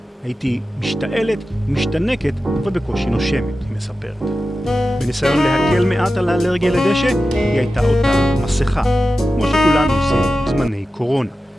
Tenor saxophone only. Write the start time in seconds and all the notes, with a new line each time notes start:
4.66 B3
5.24 C#4
5.38 D#4
5.73 A#3
6.76 C#4
7.34 G#3
7.80 A#3
8.04 C#4
8.85 B3
9.43 C#4
9.53 D#4
9.89 C#4